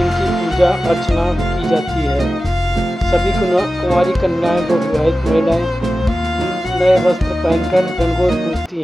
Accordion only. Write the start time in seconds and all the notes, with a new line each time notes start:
Already playing: F4
0.52 F#4
0.85 F4
1.10 D#4
1.39 F4
1.63 F#4
1.89 F4
2.22 D#4
2.47 F4
3.03 F4
3.61 D#4
3.91 C#4
4.18 C4
4.46 D#4
4.70 C#4
4.95 C4
5.26 C#4
5.52 C4
5.85 C4
6.08 F4
6.64 F#4
6.95 F4
7.21 D#4
7.50 F4
7.73 F#4
7.98 F4
8.30 D#4
8.56 F4